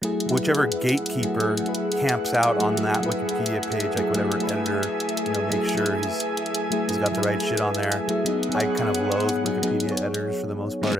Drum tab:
HH |x-xxx-x-x-xxx-x-|x-xxx-x-x-xxx-x-|x-xxx-x-x-xxx-x-|x-xxx-x-x-xxxxx-|
SD |----------------|----------------|----------------|----------------|

HH |x-xxx-x-x-xxx-x-|x-xxx-x-x-xxx-x-|x-xxx-x-x-xxx-x-|x-xxx-x---------|
SD |----------------|----------------|----------------|--------------oo|